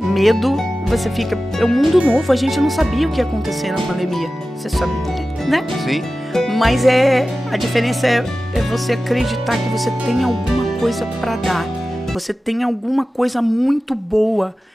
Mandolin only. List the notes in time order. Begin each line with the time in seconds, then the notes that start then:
Already playing: B4
2.47 A4
2.79 F#4
3.44 A4
6.65 F#4
9.21 B4
9.53 A4
10.47 G4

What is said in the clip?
Medo, você fica, é um mundo novo, a gente não sabia o que ia acontecer na pandemia. Você sabia, né? Sim. Mas é a diferença é, é você acreditar que você tem alguma coisa para dar. Você tem alguma coisa muito boa